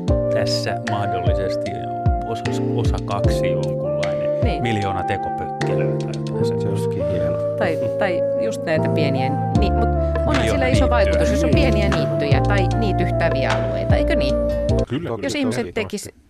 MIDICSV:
0, 0, Header, 1, 7, 480
1, 0, Start_track
1, 0, Key_signature, -1, "minor"
1, 0, Tempo, 789474
1, 50, Time_signature, 4, 2, 24, 8
1, 9026, End_track
2, 0, Start_track
2, 0, Title_t, "Soft synth lead"
2, 0, Program_c, 0, 80
2, 52, Note_on_c, 0, 74, 105
2, 387, Note_off_c, 0, 74, 0
2, 410, Note_on_c, 0, 77, 97
2, 464, Note_off_c, 0, 77, 0
2, 531, Note_on_c, 0, 77, 112
2, 769, Note_on_c, 0, 74, 92
2, 778, Note_off_c, 0, 77, 0
2, 1008, Note_on_c, 0, 77, 103
2, 1018, Note_off_c, 0, 74, 0
2, 1729, Note_off_c, 0, 77, 0
2, 1932, Note_on_c, 0, 74, 68
2, 1974, Note_on_c, 0, 72, 93
2, 1983, Note_off_c, 0, 74, 0
2, 2334, Note_on_c, 0, 74, 89
2, 2343, Note_off_c, 0, 72, 0
2, 2692, Note_on_c, 0, 77, 99
2, 2701, Note_off_c, 0, 74, 0
2, 2815, Note_on_c, 0, 79, 107
2, 2824, Note_off_c, 0, 77, 0
2, 3652, Note_off_c, 0, 79, 0
2, 3851, Note_on_c, 0, 69, 74
2, 3893, Note_on_c, 0, 70, 102
2, 3902, Note_off_c, 0, 69, 0
2, 4253, Note_on_c, 0, 74, 107
2, 4262, Note_off_c, 0, 70, 0
2, 4613, Note_on_c, 0, 73, 101
2, 4622, Note_off_c, 0, 74, 0
2, 5285, Note_off_c, 0, 73, 0
2, 5289, Note_on_c, 0, 75, 64
2, 5331, Note_on_c, 0, 76, 90
2, 5340, Note_off_c, 0, 75, 0
2, 5573, Note_on_c, 0, 79, 88
2, 5582, Note_off_c, 0, 76, 0
2, 5807, Note_off_c, 0, 79, 0
2, 5810, Note_on_c, 0, 77, 105
2, 6052, Note_on_c, 0, 76, 103
2, 6061, Note_off_c, 0, 77, 0
2, 6533, Note_on_c, 0, 74, 101
2, 6542, Note_off_c, 0, 76, 0
2, 7009, Note_off_c, 0, 74, 0
2, 7012, Note_on_c, 0, 76, 90
2, 7234, Note_off_c, 0, 76, 0
2, 7253, Note_on_c, 0, 76, 91
2, 7493, Note_on_c, 0, 79, 94
2, 7502, Note_off_c, 0, 76, 0
2, 7735, Note_on_c, 0, 77, 107
2, 7744, Note_off_c, 0, 79, 0
2, 7974, Note_on_c, 0, 76, 101
2, 7983, Note_off_c, 0, 77, 0
2, 8453, Note_on_c, 0, 74, 97
2, 8462, Note_off_c, 0, 76, 0
2, 8931, Note_on_c, 0, 76, 94
2, 8940, Note_off_c, 0, 74, 0
2, 9026, Note_off_c, 0, 76, 0
2, 9026, End_track
3, 0, Start_track
3, 0, Title_t, "FM electric piano"
3, 0, Program_c, 1, 5
3, 0, Control_c, 1, 64, 127
3, 0, Note_on_c, 1, 60, 77
3, 0, Note_on_c, 1, 63, 78
3, 0, Note_on_c, 1, 69, 92
3, 46, Note_on_c, 1, 46, 74
3, 50, Note_on_c, 1, 58, 65
3, 55, Note_on_c, 1, 62, 64
3, 58, Control_c, 1, 64, 0
3, 59, Note_on_c, 1, 67, 66
3, 62, Note_off_c, 1, 60, 0
3, 62, Note_off_c, 1, 69, 0
3, 63, Note_on_c, 1, 72, 74
3, 64, Note_off_c, 1, 63, 0
3, 156, Control_c, 1, 64, 127
3, 726, Note_off_c, 1, 46, 0
3, 728, Note_off_c, 1, 58, 0
3, 731, Note_off_c, 1, 62, 0
3, 733, Note_off_c, 1, 67, 0
3, 735, Note_off_c, 1, 72, 0
3, 1486, Note_on_c, 1, 46, 71
3, 1491, Note_on_c, 1, 58, 68
3, 1496, Note_on_c, 1, 60, 51
3, 1500, Note_on_c, 1, 67, 69
3, 1504, Note_on_c, 1, 69, 78
3, 1532, Note_off_c, 1, 60, 0
3, 1535, Note_on_c, 1, 62, 67
3, 1827, Note_off_c, 1, 46, 0
3, 1829, Note_off_c, 1, 58, 0
3, 1834, Note_off_c, 1, 67, 0
3, 1836, Note_off_c, 1, 69, 0
3, 1852, Note_off_c, 1, 62, 0
3, 1968, Note_on_c, 1, 50, 73
3, 1972, Note_on_c, 1, 57, 67
3, 1976, Note_on_c, 1, 64, 63
3, 1978, Control_c, 1, 64, 0
3, 1978, Note_on_c, 1, 65, 67
3, 1982, Note_on_c, 1, 67, 62
3, 1985, Note_on_c, 1, 72, 78
3, 2095, Control_c, 1, 64, 127
3, 2647, Note_off_c, 1, 50, 0
3, 2649, Note_off_c, 1, 57, 0
3, 2651, Note_off_c, 1, 64, 0
3, 2652, Note_off_c, 1, 65, 0
3, 2654, Note_off_c, 1, 67, 0
3, 2656, Note_off_c, 1, 72, 0
3, 3406, Note_on_c, 1, 50, 87
3, 3409, Note_on_c, 1, 57, 79
3, 3414, Note_on_c, 1, 64, 81
3, 3416, Note_on_c, 1, 65, 79
3, 3420, Note_on_c, 1, 67, 79
3, 3424, Note_on_c, 1, 70, 80
3, 3456, Note_off_c, 1, 70, 0
3, 3463, Note_on_c, 1, 72, 90
3, 3747, Note_off_c, 1, 50, 0
3, 3749, Note_off_c, 1, 57, 0
3, 3751, Note_off_c, 1, 64, 0
3, 3752, Note_off_c, 1, 65, 0
3, 3754, Note_off_c, 1, 67, 0
3, 3775, Note_off_c, 1, 72, 0
3, 3887, Note_on_c, 1, 45, 73
3, 3891, Note_on_c, 1, 52, 65
3, 3896, Note_on_c, 1, 58, 61
3, 3897, Control_c, 1, 64, 0
3, 3900, Note_on_c, 1, 67, 64
3, 3905, Note_on_c, 1, 70, 78
3, 4018, Control_c, 1, 64, 127
3, 4567, Note_off_c, 1, 45, 0
3, 4569, Note_off_c, 1, 52, 0
3, 4571, Note_off_c, 1, 58, 0
3, 4573, Note_off_c, 1, 67, 0
3, 4576, Note_off_c, 1, 70, 0
3, 5326, Note_on_c, 1, 45, 86
3, 5329, Note_on_c, 1, 52, 78
3, 5334, Note_on_c, 1, 58, 77
3, 5338, Note_on_c, 1, 67, 77
3, 5342, Note_on_c, 1, 70, 96
3, 5667, Note_off_c, 1, 45, 0
3, 5669, Note_off_c, 1, 52, 0
3, 5671, Note_off_c, 1, 58, 0
3, 5673, Note_off_c, 1, 67, 0
3, 5675, Note_off_c, 1, 70, 0
3, 5806, Note_on_c, 1, 50, 73
3, 5810, Note_on_c, 1, 57, 68
3, 5815, Note_on_c, 1, 62, 68
3, 5818, Control_c, 1, 64, 0
3, 5819, Note_on_c, 1, 65, 68
3, 5823, Note_on_c, 1, 72, 84
3, 5926, Control_c, 1, 64, 127
3, 6487, Note_off_c, 1, 50, 0
3, 6488, Note_off_c, 1, 57, 0
3, 6491, Note_off_c, 1, 62, 0
3, 6493, Note_off_c, 1, 65, 0
3, 6495, Note_off_c, 1, 72, 0
3, 7005, Note_on_c, 1, 50, 77
3, 7009, Note_on_c, 1, 57, 71
3, 7013, Note_on_c, 1, 64, 68
3, 7018, Note_on_c, 1, 65, 71
3, 7022, Note_on_c, 1, 72, 82
3, 7487, Note_off_c, 1, 50, 0
3, 7487, Note_on_c, 1, 46, 76
3, 7489, Note_off_c, 1, 57, 0
3, 7491, Note_off_c, 1, 64, 0
3, 7491, Note_on_c, 1, 58, 75
3, 7494, Note_off_c, 1, 65, 0
3, 7496, Note_off_c, 1, 72, 0
3, 7496, Note_on_c, 1, 61, 57
3, 7498, Control_c, 1, 64, 0
3, 7500, Note_on_c, 1, 67, 73
3, 7504, Note_on_c, 1, 72, 87
3, 7532, Note_off_c, 1, 61, 0
3, 7535, Note_on_c, 1, 62, 70
3, 7606, Control_c, 1, 64, 127
3, 8256, Note_off_c, 1, 46, 0
3, 8258, Note_off_c, 1, 58, 0
3, 8263, Note_off_c, 1, 67, 0
3, 8265, Note_off_c, 1, 72, 0
3, 8280, Note_off_c, 1, 62, 0
3, 8928, Note_on_c, 1, 46, 73
3, 8931, Note_on_c, 1, 58, 72
3, 8936, Note_on_c, 1, 62, 69
3, 8940, Note_on_c, 1, 67, 68
3, 8945, Note_on_c, 1, 70, 69
3, 8977, Note_off_c, 1, 70, 0
3, 8984, Note_on_c, 1, 72, 84
3, 9026, Note_off_c, 1, 46, 0
3, 9026, Note_off_c, 1, 58, 0
3, 9026, Note_off_c, 1, 62, 0
3, 9026, Note_off_c, 1, 67, 0
3, 9026, Note_off_c, 1, 72, 0
3, 9026, End_track
4, 0, Start_track
4, 0, Title_t, "Nylon-string guitar"
4, 0, Program_c, 2, 24
4, 5808, Note_on_c, 2, 50, 77
4, 5813, Note_on_c, 2, 64, 66
4, 6048, Note_on_c, 2, 60, 61
4, 6289, Note_on_c, 2, 53, 66
4, 6525, Note_off_c, 2, 53, 0
4, 6528, Note_off_c, 2, 64, 0
4, 6528, Note_on_c, 2, 53, 63
4, 6529, Note_off_c, 2, 60, 0
4, 6531, Note_on_c, 2, 60, 61
4, 6535, Note_on_c, 2, 64, 66
4, 6766, Note_off_c, 2, 60, 0
4, 6768, Note_on_c, 2, 58, 68
4, 6888, Note_off_c, 2, 58, 0
4, 6888, Note_on_c, 2, 60, 55
4, 7000, Note_off_c, 2, 64, 0
4, 7007, Note_on_c, 2, 64, 64
4, 7487, Note_on_c, 2, 46, 80
4, 7536, Note_off_c, 2, 64, 0
4, 7537, Note_off_c, 2, 60, 0
4, 7722, Note_off_c, 2, 46, 0
4, 7729, Note_on_c, 2, 46, 86
4, 7733, Note_on_c, 2, 62, 67
4, 7936, Note_off_c, 2, 50, 0
4, 7968, Note_on_c, 2, 60, 61
4, 8207, Note_off_c, 2, 53, 0
4, 8209, Note_on_c, 2, 55, 67
4, 8447, Note_off_c, 2, 55, 0
4, 8449, Note_on_c, 2, 55, 63
4, 8451, Note_off_c, 2, 60, 0
4, 8453, Note_on_c, 2, 60, 61
4, 8454, Note_off_c, 2, 62, 0
4, 8457, Note_on_c, 2, 62, 69
4, 8687, Note_off_c, 2, 60, 0
4, 8690, Note_on_c, 2, 58, 67
4, 8810, Note_off_c, 2, 58, 0
4, 8810, Note_on_c, 2, 60, 54
4, 8928, Note_off_c, 2, 62, 0
4, 8931, Note_on_c, 2, 62, 64
4, 9026, Note_off_c, 2, 46, 0
4, 9026, Note_off_c, 2, 55, 0
4, 9026, Note_off_c, 2, 60, 0
4, 9026, Note_off_c, 2, 62, 0
4, 9026, End_track
5, 0, Start_track
5, 0, Title_t, "808-style bass"
5, 0, Program_c, 3, 38
5, 5809, Note_on_c, 3, 38, 106
5, 6505, Note_off_c, 3, 38, 0
5, 6529, Note_on_c, 3, 38, 100
5, 6990, Note_off_c, 3, 38, 0
5, 7012, Note_on_c, 3, 38, 102
5, 7241, Note_off_c, 3, 38, 0
5, 7489, Note_on_c, 3, 34, 100
5, 8425, Note_off_c, 3, 34, 0
5, 8450, Note_on_c, 3, 34, 102
5, 8911, Note_off_c, 3, 34, 0
5, 8929, Note_on_c, 3, 34, 111
5, 9026, Note_off_c, 3, 34, 0
5, 9026, End_track
6, 0, Start_track
6, 0, Title_t, "Swell"
6, 0, Program_c, 4, 103
6, 3889, Note_on_c, 4, 60, 79
6, 5809, Note_off_c, 4, 60, 0
6, 9026, End_track
7, 0, Start_track
7, 0, Title_t, "Drums"
7, 50, Note_on_c, 9, 36, 99
7, 50, Note_on_c, 9, 42, 67
7, 111, Note_off_c, 9, 36, 0
7, 111, Note_off_c, 9, 42, 0
7, 288, Note_on_c, 9, 42, 61
7, 348, Note_off_c, 9, 42, 0
7, 530, Note_on_c, 9, 42, 81
7, 534, Note_on_c, 9, 26, 116
7, 590, Note_off_c, 9, 42, 0
7, 595, Note_off_c, 9, 26, 0
7, 770, Note_on_c, 9, 36, 81
7, 831, Note_off_c, 9, 36, 0
7, 1011, Note_on_c, 9, 42, 61
7, 1072, Note_off_c, 9, 42, 0
7, 1252, Note_on_c, 9, 36, 90
7, 1313, Note_off_c, 9, 36, 0
7, 1492, Note_on_c, 9, 42, 62
7, 1495, Note_on_c, 9, 26, 103
7, 1552, Note_off_c, 9, 42, 0
7, 1555, Note_off_c, 9, 26, 0
7, 1731, Note_on_c, 9, 42, 55
7, 1735, Note_on_c, 9, 36, 90
7, 1791, Note_off_c, 9, 42, 0
7, 1796, Note_off_c, 9, 36, 0
7, 1811, Note_on_c, 9, 42, 56
7, 1872, Note_off_c, 9, 42, 0
7, 1891, Note_on_c, 9, 42, 54
7, 1951, Note_off_c, 9, 42, 0
7, 1970, Note_on_c, 9, 36, 98
7, 1970, Note_on_c, 9, 42, 67
7, 2031, Note_off_c, 9, 36, 0
7, 2031, Note_off_c, 9, 42, 0
7, 2208, Note_on_c, 9, 42, 59
7, 2269, Note_off_c, 9, 42, 0
7, 2449, Note_on_c, 9, 42, 80
7, 2454, Note_on_c, 9, 26, 110
7, 2510, Note_off_c, 9, 42, 0
7, 2515, Note_off_c, 9, 26, 0
7, 2690, Note_on_c, 9, 36, 82
7, 2751, Note_off_c, 9, 36, 0
7, 2930, Note_on_c, 9, 42, 59
7, 2991, Note_off_c, 9, 42, 0
7, 3411, Note_on_c, 9, 42, 62
7, 3413, Note_on_c, 9, 26, 113
7, 3471, Note_off_c, 9, 42, 0
7, 3474, Note_off_c, 9, 26, 0
7, 3650, Note_on_c, 9, 42, 53
7, 3711, Note_off_c, 9, 42, 0
7, 3730, Note_on_c, 9, 42, 57
7, 3791, Note_off_c, 9, 42, 0
7, 3810, Note_on_c, 9, 42, 53
7, 3871, Note_off_c, 9, 42, 0
7, 5809, Note_on_c, 9, 36, 105
7, 5809, Note_on_c, 9, 42, 71
7, 5870, Note_off_c, 9, 36, 0
7, 5870, Note_off_c, 9, 42, 0
7, 6174, Note_on_c, 9, 37, 65
7, 6235, Note_off_c, 9, 37, 0
7, 6290, Note_on_c, 9, 42, 85
7, 6294, Note_on_c, 9, 39, 119
7, 6350, Note_off_c, 9, 42, 0
7, 6355, Note_off_c, 9, 39, 0
7, 6530, Note_on_c, 9, 36, 84
7, 6590, Note_off_c, 9, 36, 0
7, 6770, Note_on_c, 9, 42, 66
7, 6831, Note_off_c, 9, 42, 0
7, 7009, Note_on_c, 9, 42, 53
7, 7011, Note_on_c, 9, 36, 98
7, 7070, Note_off_c, 9, 42, 0
7, 7070, Note_on_c, 9, 42, 53
7, 7072, Note_off_c, 9, 36, 0
7, 7129, Note_off_c, 9, 42, 0
7, 7129, Note_on_c, 9, 42, 50
7, 7189, Note_off_c, 9, 42, 0
7, 7189, Note_on_c, 9, 42, 52
7, 7250, Note_off_c, 9, 42, 0
7, 7251, Note_on_c, 9, 42, 65
7, 7253, Note_on_c, 9, 39, 115
7, 7311, Note_off_c, 9, 42, 0
7, 7314, Note_off_c, 9, 39, 0
7, 7488, Note_on_c, 9, 42, 42
7, 7489, Note_on_c, 9, 36, 111
7, 7549, Note_off_c, 9, 36, 0
7, 7549, Note_off_c, 9, 42, 0
7, 7568, Note_on_c, 9, 42, 57
7, 7629, Note_off_c, 9, 42, 0
7, 7648, Note_on_c, 9, 42, 65
7, 7709, Note_off_c, 9, 42, 0
7, 7728, Note_on_c, 9, 42, 71
7, 7789, Note_off_c, 9, 42, 0
7, 8095, Note_on_c, 9, 37, 64
7, 8156, Note_off_c, 9, 37, 0
7, 8209, Note_on_c, 9, 42, 87
7, 8214, Note_on_c, 9, 39, 125
7, 8270, Note_off_c, 9, 42, 0
7, 8274, Note_off_c, 9, 39, 0
7, 8450, Note_on_c, 9, 36, 86
7, 8511, Note_off_c, 9, 36, 0
7, 8690, Note_on_c, 9, 42, 64
7, 8751, Note_off_c, 9, 42, 0
7, 8930, Note_on_c, 9, 42, 57
7, 8990, Note_off_c, 9, 42, 0
7, 8990, Note_on_c, 9, 42, 58
7, 9026, Note_off_c, 9, 42, 0
7, 9026, End_track
0, 0, End_of_file